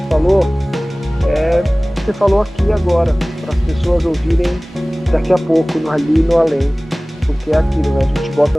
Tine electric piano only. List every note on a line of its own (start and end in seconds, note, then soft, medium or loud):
0.11 2.40 C#3 loud
0.11 2.40 G#3 medium
0.11 2.41 F4 medium
0.11 2.41 C#5 medium
0.11 2.41 G#5 loud
2.59 4.60 D#3 medium
2.59 4.60 A#3 medium
2.59 4.60 F4 medium
2.59 4.60 F#4 medium
2.59 4.60 C#5 loud
4.74 5.04 D#3 medium
4.74 5.04 A#3 medium
4.74 5.04 F4 medium
4.74 5.04 F#4 medium
4.74 5.04 C#5 medium
5.07 7.36 D#3 loud
5.07 7.36 A#3 medium
5.07 7.36 F4 medium
5.07 7.36 F#4 medium
5.07 7.36 C#5 loud
7.52 8.55 C#3 medium
7.52 8.55 G#3 medium
7.52 8.55 F4 medium
7.52 8.55 C#5 medium
7.52 8.55 G#5 loud